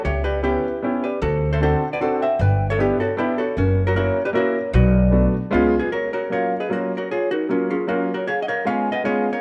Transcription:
0.05 C#2 G4 C#5 E5
0.24 G4 B4 D5
0.43 B3 C#4 E4 G4 B4
0.82 B3 C#4 E4 G4
1.04 G4 B4 D5
1.22 D2 F#4 A4 C5
1.53 A4 C5 E5
1.61 C4 D4 F#4 A4 C5 F#5
1.92 B4 D5 F#5
2.01 C4 D4 F#4 A4 C5 F#5
2.21 C5 E5 G5
2.39 G1 B4 D5 G5
2.69 A4 C#5 E5
2.78 B3 D4 E4 G4 B4 D5
3.00 F#4 A4 C#5
3.17 B3 D4 E4 G4 B4
3.38 F#4 A4 C#5
3.57 F#1 C#4 F#4 A#4
3.86 F#4 A#4 C#5
3.95 A#3 C#4 E4 F#4 A#4 C#5
4.25 G4 B4 D5
4.33 A#3 C#4 E4 F#4 A#4 C#5
4.37 F#4
4.73 B1 F#4 B4 D5
5.11 A3 B3 D4 F#4
5.51 C#2 G#3 B3 C#4 F4 G#4
5.79 F4 G#4 B4
5.92 F#4 A#4 C#5
6.13 F#4 A#4 C#5
6.30 F#3 A#3 C#4 F4 A#4 C#5 F5
6.58 G#4 B4 D#5
6.69 F#3 A#3 C#4 F4 F#4 A#4 C#5
6.96 F#4 A#4 C#5
7.10 F4 G#4 C#5
7.31 D#4 F#4 A#4
7.49 F#3 A#3 C#4 F4 A#4
7.70 C#4 F4 G#4
7.87 F#3 A#3 C#4 F4 F#4 A#4
8.14 F#4 A#4 C#5
8.27 G#4 C#5 F5
8.42 D#5 F#5
8.48 A#4 C#5 F5
8.65 G#3 B3 C#4 F4 C#5 F5 G#5
8.92 B4 D#5 F#5
9.04 G#3 B3 C#4 F4 G#4 C#5 F5
9.32 A#4 C#5 F5

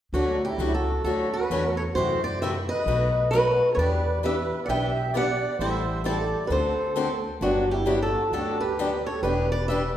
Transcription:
0.13 D2 D3 F#3 A3 C#4 D4 F#4
0.45 E4 G4
0.58 C#2 D3 F#3 A3 C#4 F#4
0.74 F#4 A4
1.03 D2 D3 F#3 A3 C#4 F#4 A4
1.32 F#4 B4
1.50 E2 D3 F#3 A3 C#4 F#4
1.77 A4 C#5
1.94 F#2 C3 E3 A3 F#4 C5
1.98 E4 F#4
2.23 C5 D5
2.40 C3 E3 A3 E4 F#4 C5 E5
2.69 B4 D#5
2.86 B1 B2 F#3 A3 D#4 F#4
3.30 B2 F#3 A3 F#4 B4
3.35 D#4 F#4
3.72 A4 B4 C#5
3.77 E2 E3 B3 D4 G4 D5
4.22 E3 B3 D4 G4 B4 E5
4.64 D5 F#5
4.68 B1 E3 B3 D4 G4 E5 G5
5.13 E3 B3 D4 G4 D5
5.17 F#5
5.59 A1 E3 G3 C4 E4 A4 C5 E5
6.04 E3 G3 C4 E4 A4 D5
6.46 D2 D3 G4 B4
6.51 A3 C4 F#4 A4 C5
6.96 D3 A3 C4 F#4 A4
7.41 G1 D3 F#3 B3 D4 F#4 G4
7.71 E4 G4
7.85 D3 F#3 B3 D4 G4
8.02 F#4 A4
8.30 D2 D3 F#3 B3 D4 F#4 G4 A4
8.59 G4 B4
8.79 D3 F#3 B3 D4 G4
9.04 A4 C#5
9.21 E1 E3 D4 G4 B4
9.25 B3 G4
9.49 B4 D5
9.66 E3 B3 B4 E5
9.70 D4 G4

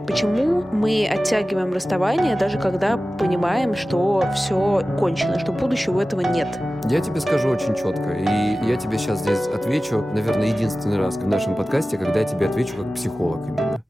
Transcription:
Already playing: B1 F#2 D3 F#3 C#4 D5 E5
0.11 B1 D5
0.47 F#2
0.81 D3
1.16 F#3 D5
1.51 C#4
1.85 D3
2.18 C#2 F#5
2.54 C#3
2.88 G2
3.20 E3 G5
3.55 C#4
3.90 C#3
4.21 C#2 F#5
4.57 G2
4.88 C#3
5.21 E3 E5
5.55 C#4
5.91 C#3
6.24 B1 F#5
6.60 D3
6.94 F#2
7.26 F#3 D5
7.61 C#4
7.93 D3
8.27 B1 F#5
8.62 F#2
8.95 D3
9.27 F#3 B4
9.61 C#4
9.94 D3
10.28 B1 D5
10.63 D3
10.99 B2
11.32 A3 E5
11.69 D4
12.05 D3 D5
12.41 B1 G4
12.82 B2
13.21 D3
13.58 A3 G4 E5

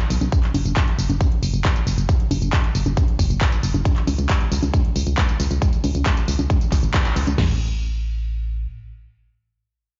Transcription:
0.10 B1, open hi-hat, tambourine
0.21 B1, tambourine, high conga
0.32 kick, closed hi-hat, tambourine
0.43 clap, closed hi-hat
0.54 F#1, open hi-hat, tambourine, high conga
0.65 F#1, tambourine
0.76 kick, clap, closed hi-hat, tambourine
0.88 closed hi-hat
0.99 F#1, open hi-hat, tambourine
1.10 F#1, tambourine, high conga
1.21 kick, closed hi-hat, tambourine
1.32 closed hi-hat
1.43 F#1, open hi-hat, tambourine
1.54 F#1, closed hi-hat, tambourine
1.65 kick, clap, closed hi-hat, tambourine
1.76 closed hi-hat, tambourine
1.87 F#1, open hi-hat, tambourine
1.98 F#1, closed hi-hat, tambourine
2.09 kick, closed hi-hat, tambourine
2.20 closed hi-hat
2.31 F#1, open hi-hat, tambourine, high conga
2.42 F#1, closed hi-hat, tambourine
2.53 kick, clap, closed hi-hat, tambourine
2.64 closed hi-hat
2.75 F#1, open hi-hat, tambourine
2.86 F#1, tambourine, high conga
2.97 kick, closed hi-hat, tambourine
3.08 closed hi-hat
3.19 F#1, kick, open hi-hat, tambourine
3.30 F#1, tambourine
3.41 kick, clap, closed hi-hat, tambourine
3.52 closed hi-hat, tambourine
3.63 F#1, open hi-hat, tambourine
3.74 F#1, tambourine, high conga
3.85 kick, closed hi-hat, tambourine
3.96 clap, closed hi-hat
4.07 C#2, open hi-hat, tambourine, high conga
4.18 C#2, closed hi-hat, tambourine
4.29 kick, clap, closed hi-hat, tambourine
4.41 closed hi-hat
4.52 C#2, open hi-hat, tambourine
4.63 C#2, closed hi-hat, tambourine, high conga
4.74 kick, closed hi-hat, tambourine
4.85 closed hi-hat
4.96 C#2, open hi-hat, tambourine
5.07 C#2, closed hi-hat, tambourine
5.18 kick, clap, closed hi-hat, tambourine
5.29 closed hi-hat, tambourine
5.40 C#2, open hi-hat, tambourine
5.51 C#2, closed hi-hat, tambourine
5.62 kick, closed hi-hat, tambourine
5.73 closed hi-hat, tambourine
5.84 C#2, open hi-hat, tambourine, high conga
5.95 C#2, closed hi-hat, tambourine
6.06 kick, clap, closed hi-hat, tambourine
6.17 closed hi-hat, tambourine
6.28 C#2, open hi-hat, tambourine
6.39 C#2, closed hi-hat, tambourine, high conga
6.50 kick, closed hi-hat, tambourine
6.61 closed hi-hat, tambourine
6.72 C#2, kick, clap, open hi-hat, tambourine
6.83 G#1, closed hi-hat, tambourine
6.94 kick, clap, closed hi-hat, tambourine
7.05 closed hi-hat, tambourine
7.16 C#2, open hi-hat, tambourine
7.27 C#2, tambourine, high conga
7.38 A1, snare, floor tom, crash

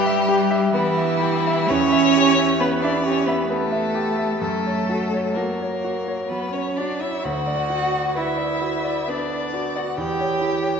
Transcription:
Already playing: G2 G3 G4 B4 E5
0.06 E5
0.29 G4
0.51 E5
0.73 E3 B3 E4
0.97 E5
1.22 G4
1.47 E5
1.68 E2 C#4 C#5
1.92 E5
2.16 G4
2.39 E5
2.60 B3 B4
2.82 D4 D5 E5
3.03 C#4 G4 C#5
3.26 B3 B4 E5
3.48 A3 B3 A4
3.72 E5
3.95 G4
4.18 E5
4.39 F#2 A3 A4
4.66 C#5
4.89 F#4
5.13 C#5
5.35 A#3 F#4 A#4
5.62 C#5
5.84 F#4
6.08 C#5
6.29 F#3 B3 B4
6.53 C#4 C#5
6.76 D4 F#4 D5
7.00 E4 C#5 E5
7.24 D2 F#4 F#5
7.47 D5
7.70 F#4
7.93 D5
8.15 E4 B4 E5
8.37 D5
8.61 F#4
8.84 D5
9.08 B3 D4 D5
9.30 D5
9.54 F#4
9.76 F#4 D5 F#5
9.98 E2 G4 G5
10.20 C#5
10.41 E4
10.63 C#5

